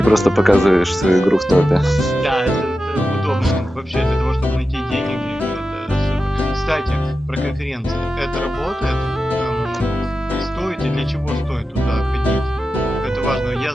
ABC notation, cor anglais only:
X:1
M:4/4
L:1/8
Q:"Swing" 1/4=123
K:C
V:1 name="Cor anglais"
F ^F G A B c A B | c B A _A G C z2 | A2 z G D2 E2 | D G4 z3 |
F3 G2 A2 F | E6 z2 | G3 A2 B2 G |]